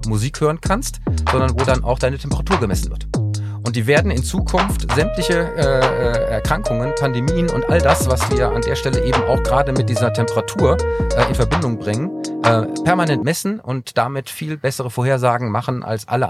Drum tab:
HH |x-----x-----x---x-----x-----x-xx|xx----x-----x---x-----x-----x---|x-----x-----x---x-----x-----x-x-|x-----x-----x---x-----x-----x---|
CP |------------------------x-----x-|----------------x---------------|------------------------x-----x-|----------------x---------------|

HH |x-----x-----x---x-----x-----x-xx|xx----x-----x---x-----x-----x---|x-----x-----x---x-----x-----x-x-|x-----x-----x---x-----x-----x---|
CP |------------------------x-----x-|----------------x---------------|------------------------x-----x-|----------------x---------------|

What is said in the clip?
Musik hören kannst, sondern wo dann auch deine Temperatur gemessen wird. Und die werden in Zukunft sämtliche äh, äh, Erkrankungen, Pandemien und all das, was wir an der Stelle eben auch gerade mit dieser Temperatur äh, in Verbindung bringen, äh, permanent messen und damit viel bessere Vorhersagen machen als alle